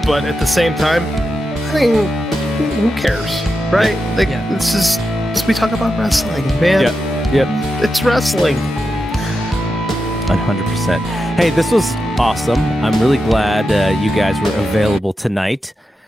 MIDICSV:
0, 0, Header, 1, 7, 480
1, 0, Start_track
1, 0, Tempo, 758534
1, 22, Time_signature, 4, 2, 24, 8
1, 9489, End_track
2, 0, Start_track
2, 0, Title_t, "Soft synth lead"
2, 0, Program_c, 0, 80
2, 0, Note_on_c, 0, 78, 111
2, 704, Note_off_c, 0, 78, 0
2, 716, Note_on_c, 0, 76, 100
2, 957, Note_on_c, 0, 74, 103
2, 967, Note_off_c, 0, 76, 0
2, 1440, Note_on_c, 0, 73, 97
2, 1450, Note_off_c, 0, 74, 0
2, 1811, Note_off_c, 0, 73, 0
2, 1915, Note_on_c, 0, 76, 108
2, 2391, Note_on_c, 0, 78, 105
2, 2401, Note_off_c, 0, 76, 0
2, 2879, Note_on_c, 0, 76, 104
2, 2889, Note_off_c, 0, 78, 0
2, 3859, Note_on_c, 0, 74, 100
2, 3869, Note_off_c, 0, 76, 0
2, 4580, Note_on_c, 0, 78, 100
2, 4590, Note_off_c, 0, 74, 0
2, 5302, Note_off_c, 0, 78, 0
2, 5542, Note_on_c, 0, 80, 101
2, 5767, Note_on_c, 0, 81, 108
2, 5777, Note_off_c, 0, 80, 0
2, 6018, Note_on_c, 0, 83, 123
2, 6028, Note_off_c, 0, 81, 0
2, 6480, Note_off_c, 0, 83, 0
2, 6484, Note_on_c, 0, 83, 123
2, 6975, Note_on_c, 0, 80, 104
2, 6984, Note_off_c, 0, 83, 0
2, 7212, Note_on_c, 0, 81, 120
2, 7222, Note_off_c, 0, 80, 0
2, 7693, Note_on_c, 0, 78, 104
2, 7702, Note_off_c, 0, 81, 0
2, 7938, Note_off_c, 0, 78, 0
2, 7948, Note_on_c, 0, 78, 110
2, 8431, Note_on_c, 0, 80, 100
2, 8440, Note_off_c, 0, 78, 0
2, 8662, Note_on_c, 0, 81, 106
2, 8671, Note_off_c, 0, 80, 0
2, 9144, Note_on_c, 0, 73, 97
2, 9153, Note_off_c, 0, 81, 0
2, 9489, Note_off_c, 0, 73, 0
2, 9489, End_track
3, 0, Start_track
3, 0, Title_t, "Clean electric guitar"
3, 0, Program_c, 1, 27
3, 1948, Note_on_c, 1, 52, 82
3, 1954, Note_on_c, 1, 59, 80
3, 1963, Note_on_c, 1, 64, 84
3, 3855, Note_off_c, 1, 52, 0
3, 3857, Note_on_c, 1, 50, 67
3, 3866, Note_off_c, 1, 59, 0
3, 3868, Note_on_c, 1, 57, 72
3, 3874, Note_off_c, 1, 64, 0
3, 3877, Note_on_c, 1, 66, 85
3, 5781, Note_off_c, 1, 50, 0
3, 5781, Note_on_c, 1, 45, 75
3, 5789, Note_on_c, 1, 52, 82
3, 5791, Note_off_c, 1, 66, 0
3, 5792, Note_off_c, 1, 57, 0
3, 5795, Note_on_c, 1, 59, 77
3, 5800, Note_on_c, 1, 61, 81
3, 5803, Note_on_c, 1, 64, 81
3, 7695, Note_off_c, 1, 52, 0
3, 7702, Note_off_c, 1, 45, 0
3, 7703, Note_off_c, 1, 59, 0
3, 7713, Note_off_c, 1, 64, 0
3, 7717, Note_off_c, 1, 61, 0
3, 7718, Note_on_c, 1, 66, 79
3, 9489, Note_off_c, 1, 66, 0
3, 9489, End_track
4, 0, Start_track
4, 0, Title_t, "Distorted electric guitar"
4, 0, Program_c, 2, 30
4, 15, Note_on_c, 2, 50, 90
4, 24, Note_on_c, 2, 57, 106
4, 29, Note_on_c, 2, 62, 98
4, 485, Note_off_c, 2, 50, 0
4, 492, Note_on_c, 2, 50, 83
4, 498, Note_off_c, 2, 57, 0
4, 500, Note_on_c, 2, 57, 79
4, 501, Note_off_c, 2, 62, 0
4, 509, Note_on_c, 2, 62, 81
4, 969, Note_off_c, 2, 50, 0
4, 976, Note_on_c, 2, 50, 108
4, 979, Note_off_c, 2, 57, 0
4, 979, Note_off_c, 2, 62, 0
4, 981, Note_on_c, 2, 57, 98
4, 987, Note_on_c, 2, 62, 116
4, 1454, Note_off_c, 2, 50, 0
4, 1461, Note_on_c, 2, 50, 81
4, 1468, Note_off_c, 2, 57, 0
4, 1468, Note_off_c, 2, 62, 0
4, 1471, Note_on_c, 2, 57, 92
4, 1475, Note_on_c, 2, 62, 88
4, 1927, Note_off_c, 2, 50, 0
4, 1934, Note_off_c, 2, 62, 0
4, 1940, Note_on_c, 2, 45, 89
4, 1946, Note_off_c, 2, 57, 0
4, 1948, Note_on_c, 2, 52, 100
4, 1953, Note_on_c, 2, 57, 95
4, 2416, Note_off_c, 2, 45, 0
4, 2424, Note_on_c, 2, 45, 72
4, 2426, Note_off_c, 2, 52, 0
4, 2433, Note_on_c, 2, 52, 77
4, 2435, Note_off_c, 2, 57, 0
4, 2438, Note_on_c, 2, 57, 91
4, 2895, Note_off_c, 2, 45, 0
4, 2902, Note_off_c, 2, 52, 0
4, 2902, Note_on_c, 2, 45, 106
4, 2910, Note_on_c, 2, 52, 107
4, 2913, Note_off_c, 2, 57, 0
4, 2916, Note_on_c, 2, 57, 114
4, 3378, Note_off_c, 2, 45, 0
4, 3382, Note_off_c, 2, 52, 0
4, 3385, Note_on_c, 2, 45, 73
4, 3390, Note_on_c, 2, 52, 81
4, 3398, Note_off_c, 2, 57, 0
4, 3400, Note_on_c, 2, 57, 89
4, 3850, Note_off_c, 2, 45, 0
4, 3852, Note_off_c, 2, 52, 0
4, 3854, Note_on_c, 2, 50, 88
4, 3865, Note_off_c, 2, 57, 0
4, 3865, Note_on_c, 2, 57, 92
4, 3871, Note_on_c, 2, 62, 103
4, 4332, Note_off_c, 2, 50, 0
4, 4340, Note_on_c, 2, 50, 74
4, 4344, Note_off_c, 2, 57, 0
4, 4344, Note_off_c, 2, 62, 0
4, 4346, Note_on_c, 2, 57, 86
4, 4352, Note_on_c, 2, 62, 84
4, 4811, Note_off_c, 2, 50, 0
4, 4818, Note_on_c, 2, 50, 103
4, 4826, Note_off_c, 2, 57, 0
4, 4829, Note_on_c, 2, 57, 97
4, 4831, Note_off_c, 2, 62, 0
4, 4839, Note_on_c, 2, 62, 101
4, 5284, Note_off_c, 2, 50, 0
4, 5292, Note_on_c, 2, 50, 79
4, 5302, Note_off_c, 2, 57, 0
4, 5303, Note_off_c, 2, 62, 0
4, 5305, Note_on_c, 2, 57, 77
4, 5311, Note_on_c, 2, 62, 83
4, 5763, Note_off_c, 2, 50, 0
4, 5772, Note_on_c, 2, 45, 91
4, 5773, Note_off_c, 2, 62, 0
4, 5781, Note_off_c, 2, 57, 0
4, 5783, Note_on_c, 2, 52, 97
4, 5787, Note_on_c, 2, 57, 94
4, 6256, Note_off_c, 2, 45, 0
4, 6263, Note_off_c, 2, 52, 0
4, 6263, Note_on_c, 2, 45, 85
4, 6271, Note_on_c, 2, 52, 86
4, 6275, Note_off_c, 2, 57, 0
4, 6278, Note_on_c, 2, 57, 80
4, 6724, Note_off_c, 2, 45, 0
4, 6731, Note_on_c, 2, 45, 99
4, 6736, Note_off_c, 2, 52, 0
4, 6743, Note_on_c, 2, 52, 104
4, 6747, Note_off_c, 2, 57, 0
4, 6750, Note_on_c, 2, 57, 110
4, 7210, Note_off_c, 2, 45, 0
4, 7218, Note_off_c, 2, 52, 0
4, 7218, Note_on_c, 2, 45, 74
4, 7226, Note_on_c, 2, 52, 78
4, 7231, Note_off_c, 2, 57, 0
4, 7234, Note_on_c, 2, 57, 82
4, 7686, Note_off_c, 2, 45, 0
4, 7690, Note_off_c, 2, 52, 0
4, 7699, Note_on_c, 2, 50, 96
4, 7708, Note_off_c, 2, 57, 0
4, 7708, Note_on_c, 2, 57, 91
4, 7714, Note_on_c, 2, 62, 97
4, 8166, Note_off_c, 2, 50, 0
4, 8174, Note_on_c, 2, 50, 84
4, 8181, Note_off_c, 2, 62, 0
4, 8183, Note_off_c, 2, 57, 0
4, 8185, Note_on_c, 2, 57, 77
4, 8189, Note_on_c, 2, 62, 81
4, 8640, Note_off_c, 2, 50, 0
4, 8647, Note_on_c, 2, 50, 107
4, 8655, Note_off_c, 2, 57, 0
4, 8656, Note_off_c, 2, 62, 0
4, 8658, Note_on_c, 2, 57, 112
4, 8663, Note_on_c, 2, 62, 113
4, 9129, Note_off_c, 2, 50, 0
4, 9137, Note_on_c, 2, 50, 78
4, 9145, Note_off_c, 2, 62, 0
4, 9146, Note_off_c, 2, 57, 0
4, 9149, Note_on_c, 2, 57, 89
4, 9153, Note_on_c, 2, 62, 90
4, 9489, Note_off_c, 2, 50, 0
4, 9489, Note_off_c, 2, 57, 0
4, 9489, Note_off_c, 2, 62, 0
4, 9489, End_track
5, 0, Start_track
5, 0, Title_t, "Clean electric guitar"
5, 0, Program_c, 3, 27
5, 5786, Note_on_c, 3, 52, 77
5, 6015, Note_off_c, 3, 52, 0
5, 6023, Note_on_c, 3, 52, 69
5, 6256, Note_off_c, 3, 52, 0
5, 6263, Note_on_c, 3, 52, 76
5, 6497, Note_off_c, 3, 52, 0
5, 6505, Note_on_c, 3, 52, 76
5, 6734, Note_on_c, 3, 59, 75
5, 6964, Note_off_c, 3, 52, 0
5, 6972, Note_on_c, 3, 52, 75
5, 7213, Note_on_c, 3, 61, 80
5, 7449, Note_off_c, 3, 59, 0
5, 7456, Note_on_c, 3, 59, 74
5, 7698, Note_off_c, 3, 52, 0
5, 7700, Note_off_c, 3, 59, 0
5, 7708, Note_on_c, 3, 54, 78
5, 7931, Note_off_c, 3, 54, 0
5, 7939, Note_on_c, 3, 54, 66
5, 8179, Note_off_c, 3, 54, 0
5, 8186, Note_on_c, 3, 54, 74
5, 8420, Note_off_c, 3, 54, 0
5, 8428, Note_on_c, 3, 54, 73
5, 8665, Note_on_c, 3, 57, 77
5, 8893, Note_off_c, 3, 54, 0
5, 8900, Note_on_c, 3, 54, 76
5, 9380, Note_off_c, 3, 57, 0
5, 9382, Note_on_c, 3, 57, 76
5, 9428, Note_off_c, 3, 61, 0
5, 9489, Note_off_c, 3, 54, 0
5, 9489, Note_off_c, 3, 57, 0
5, 9489, End_track
6, 0, Start_track
6, 0, Title_t, "Picked electric bass"
6, 0, Program_c, 4, 34
6, 21, Note_on_c, 4, 38, 95
6, 196, Note_off_c, 4, 38, 0
6, 265, Note_on_c, 4, 38, 88
6, 438, Note_off_c, 4, 38, 0
6, 499, Note_on_c, 4, 38, 94
6, 848, Note_off_c, 4, 38, 0
6, 982, Note_on_c, 4, 38, 95
6, 1156, Note_off_c, 4, 38, 0
6, 1226, Note_on_c, 4, 38, 101
6, 1399, Note_off_c, 4, 38, 0
6, 1474, Note_on_c, 4, 38, 88
6, 1644, Note_off_c, 4, 38, 0
6, 1712, Note_on_c, 4, 38, 92
6, 1883, Note_off_c, 4, 38, 0
6, 1945, Note_on_c, 4, 33, 88
6, 2118, Note_off_c, 4, 33, 0
6, 2188, Note_on_c, 4, 33, 93
6, 2360, Note_off_c, 4, 33, 0
6, 2438, Note_on_c, 4, 33, 99
6, 2781, Note_off_c, 4, 33, 0
6, 2910, Note_on_c, 4, 33, 99
6, 3081, Note_off_c, 4, 33, 0
6, 3152, Note_on_c, 4, 33, 97
6, 3323, Note_off_c, 4, 33, 0
6, 3393, Note_on_c, 4, 33, 92
6, 3563, Note_off_c, 4, 33, 0
6, 3638, Note_on_c, 4, 33, 97
6, 3807, Note_off_c, 4, 33, 0
6, 3869, Note_on_c, 4, 38, 85
6, 4041, Note_off_c, 4, 38, 0
6, 4109, Note_on_c, 4, 38, 89
6, 4281, Note_off_c, 4, 38, 0
6, 4345, Note_on_c, 4, 38, 98
6, 4693, Note_off_c, 4, 38, 0
6, 4831, Note_on_c, 4, 38, 94
6, 5002, Note_off_c, 4, 38, 0
6, 5071, Note_on_c, 4, 38, 93
6, 5243, Note_off_c, 4, 38, 0
6, 5309, Note_on_c, 4, 38, 81
6, 5481, Note_off_c, 4, 38, 0
6, 5548, Note_on_c, 4, 32, 88
6, 5721, Note_off_c, 4, 32, 0
6, 5786, Note_on_c, 4, 33, 96
6, 5959, Note_off_c, 4, 33, 0
6, 6024, Note_on_c, 4, 33, 88
6, 6198, Note_off_c, 4, 33, 0
6, 6265, Note_on_c, 4, 33, 93
6, 6613, Note_off_c, 4, 33, 0
6, 6748, Note_on_c, 4, 33, 96
6, 6920, Note_off_c, 4, 33, 0
6, 6984, Note_on_c, 4, 33, 96
6, 7158, Note_off_c, 4, 33, 0
6, 7225, Note_on_c, 4, 33, 88
6, 7399, Note_off_c, 4, 33, 0
6, 7460, Note_on_c, 4, 33, 94
6, 7636, Note_off_c, 4, 33, 0
6, 7706, Note_on_c, 4, 38, 96
6, 7879, Note_off_c, 4, 38, 0
6, 7946, Note_on_c, 4, 38, 89
6, 8119, Note_off_c, 4, 38, 0
6, 8188, Note_on_c, 4, 38, 97
6, 8535, Note_off_c, 4, 38, 0
6, 8664, Note_on_c, 4, 38, 95
6, 8838, Note_off_c, 4, 38, 0
6, 8910, Note_on_c, 4, 38, 102
6, 9082, Note_off_c, 4, 38, 0
6, 9143, Note_on_c, 4, 38, 86
6, 9318, Note_off_c, 4, 38, 0
6, 9382, Note_on_c, 4, 38, 89
6, 9489, Note_off_c, 4, 38, 0
6, 9489, End_track
7, 0, Start_track
7, 0, Title_t, "Drums"
7, 20, Note_on_c, 9, 46, 65
7, 22, Note_on_c, 9, 36, 118
7, 83, Note_off_c, 9, 46, 0
7, 85, Note_off_c, 9, 36, 0
7, 256, Note_on_c, 9, 54, 82
7, 262, Note_on_c, 9, 36, 82
7, 319, Note_off_c, 9, 54, 0
7, 325, Note_off_c, 9, 36, 0
7, 501, Note_on_c, 9, 54, 97
7, 502, Note_on_c, 9, 46, 71
7, 503, Note_on_c, 9, 38, 127
7, 564, Note_off_c, 9, 54, 0
7, 566, Note_off_c, 9, 38, 0
7, 566, Note_off_c, 9, 46, 0
7, 744, Note_on_c, 9, 36, 86
7, 807, Note_off_c, 9, 36, 0
7, 988, Note_on_c, 9, 54, 79
7, 989, Note_on_c, 9, 46, 70
7, 1051, Note_off_c, 9, 54, 0
7, 1052, Note_off_c, 9, 46, 0
7, 1227, Note_on_c, 9, 54, 80
7, 1291, Note_off_c, 9, 54, 0
7, 1466, Note_on_c, 9, 38, 122
7, 1466, Note_on_c, 9, 46, 73
7, 1472, Note_on_c, 9, 54, 104
7, 1529, Note_off_c, 9, 46, 0
7, 1530, Note_off_c, 9, 38, 0
7, 1535, Note_off_c, 9, 54, 0
7, 1713, Note_on_c, 9, 54, 78
7, 1777, Note_off_c, 9, 54, 0
7, 1944, Note_on_c, 9, 49, 110
7, 1947, Note_on_c, 9, 36, 122
7, 2007, Note_off_c, 9, 49, 0
7, 2010, Note_off_c, 9, 36, 0
7, 2189, Note_on_c, 9, 36, 83
7, 2193, Note_on_c, 9, 54, 82
7, 2252, Note_off_c, 9, 36, 0
7, 2256, Note_off_c, 9, 54, 0
7, 2429, Note_on_c, 9, 46, 71
7, 2430, Note_on_c, 9, 38, 125
7, 2431, Note_on_c, 9, 54, 106
7, 2492, Note_off_c, 9, 46, 0
7, 2493, Note_off_c, 9, 38, 0
7, 2494, Note_off_c, 9, 54, 0
7, 2670, Note_on_c, 9, 36, 96
7, 2733, Note_off_c, 9, 36, 0
7, 2909, Note_on_c, 9, 46, 64
7, 2913, Note_on_c, 9, 54, 83
7, 2972, Note_off_c, 9, 46, 0
7, 2977, Note_off_c, 9, 54, 0
7, 3156, Note_on_c, 9, 54, 82
7, 3220, Note_off_c, 9, 54, 0
7, 3389, Note_on_c, 9, 54, 90
7, 3390, Note_on_c, 9, 46, 66
7, 3391, Note_on_c, 9, 38, 117
7, 3452, Note_off_c, 9, 54, 0
7, 3454, Note_off_c, 9, 38, 0
7, 3454, Note_off_c, 9, 46, 0
7, 3636, Note_on_c, 9, 54, 77
7, 3700, Note_off_c, 9, 54, 0
7, 3868, Note_on_c, 9, 46, 65
7, 3870, Note_on_c, 9, 36, 117
7, 3931, Note_off_c, 9, 46, 0
7, 3933, Note_off_c, 9, 36, 0
7, 4109, Note_on_c, 9, 36, 84
7, 4112, Note_on_c, 9, 54, 77
7, 4173, Note_off_c, 9, 36, 0
7, 4175, Note_off_c, 9, 54, 0
7, 4342, Note_on_c, 9, 54, 94
7, 4345, Note_on_c, 9, 46, 69
7, 4346, Note_on_c, 9, 38, 124
7, 4405, Note_off_c, 9, 54, 0
7, 4409, Note_off_c, 9, 38, 0
7, 4409, Note_off_c, 9, 46, 0
7, 4587, Note_on_c, 9, 36, 92
7, 4594, Note_on_c, 9, 54, 30
7, 4650, Note_off_c, 9, 36, 0
7, 4657, Note_off_c, 9, 54, 0
7, 4824, Note_on_c, 9, 46, 64
7, 4831, Note_on_c, 9, 54, 83
7, 4887, Note_off_c, 9, 46, 0
7, 4894, Note_off_c, 9, 54, 0
7, 5082, Note_on_c, 9, 54, 76
7, 5145, Note_off_c, 9, 54, 0
7, 5300, Note_on_c, 9, 46, 74
7, 5301, Note_on_c, 9, 38, 124
7, 5317, Note_on_c, 9, 54, 96
7, 5364, Note_off_c, 9, 38, 0
7, 5364, Note_off_c, 9, 46, 0
7, 5380, Note_off_c, 9, 54, 0
7, 5555, Note_on_c, 9, 54, 71
7, 5618, Note_off_c, 9, 54, 0
7, 5785, Note_on_c, 9, 36, 115
7, 5785, Note_on_c, 9, 57, 107
7, 5848, Note_off_c, 9, 57, 0
7, 5849, Note_off_c, 9, 36, 0
7, 6025, Note_on_c, 9, 36, 84
7, 6032, Note_on_c, 9, 54, 73
7, 6088, Note_off_c, 9, 36, 0
7, 6095, Note_off_c, 9, 54, 0
7, 6258, Note_on_c, 9, 46, 72
7, 6259, Note_on_c, 9, 38, 127
7, 6268, Note_on_c, 9, 54, 92
7, 6321, Note_off_c, 9, 46, 0
7, 6322, Note_off_c, 9, 38, 0
7, 6331, Note_off_c, 9, 54, 0
7, 6503, Note_on_c, 9, 36, 91
7, 6566, Note_off_c, 9, 36, 0
7, 6745, Note_on_c, 9, 46, 64
7, 6757, Note_on_c, 9, 54, 73
7, 6808, Note_off_c, 9, 46, 0
7, 6820, Note_off_c, 9, 54, 0
7, 6991, Note_on_c, 9, 54, 66
7, 7054, Note_off_c, 9, 54, 0
7, 7221, Note_on_c, 9, 38, 114
7, 7221, Note_on_c, 9, 46, 66
7, 7223, Note_on_c, 9, 54, 86
7, 7284, Note_off_c, 9, 46, 0
7, 7285, Note_off_c, 9, 38, 0
7, 7286, Note_off_c, 9, 54, 0
7, 7475, Note_on_c, 9, 54, 67
7, 7538, Note_off_c, 9, 54, 0
7, 7701, Note_on_c, 9, 46, 62
7, 7704, Note_on_c, 9, 36, 122
7, 7764, Note_off_c, 9, 46, 0
7, 7768, Note_off_c, 9, 36, 0
7, 7944, Note_on_c, 9, 36, 88
7, 7956, Note_on_c, 9, 54, 67
7, 8007, Note_off_c, 9, 36, 0
7, 8019, Note_off_c, 9, 54, 0
7, 8182, Note_on_c, 9, 38, 127
7, 8182, Note_on_c, 9, 46, 68
7, 8182, Note_on_c, 9, 54, 85
7, 8245, Note_off_c, 9, 46, 0
7, 8245, Note_off_c, 9, 54, 0
7, 8246, Note_off_c, 9, 38, 0
7, 8425, Note_on_c, 9, 36, 86
7, 8488, Note_off_c, 9, 36, 0
7, 8658, Note_on_c, 9, 54, 73
7, 8664, Note_on_c, 9, 46, 65
7, 8722, Note_off_c, 9, 54, 0
7, 8727, Note_off_c, 9, 46, 0
7, 8912, Note_on_c, 9, 54, 74
7, 8976, Note_off_c, 9, 54, 0
7, 9144, Note_on_c, 9, 38, 122
7, 9144, Note_on_c, 9, 46, 66
7, 9148, Note_on_c, 9, 54, 88
7, 9207, Note_off_c, 9, 46, 0
7, 9208, Note_off_c, 9, 38, 0
7, 9211, Note_off_c, 9, 54, 0
7, 9399, Note_on_c, 9, 54, 76
7, 9462, Note_off_c, 9, 54, 0
7, 9489, End_track
0, 0, End_of_file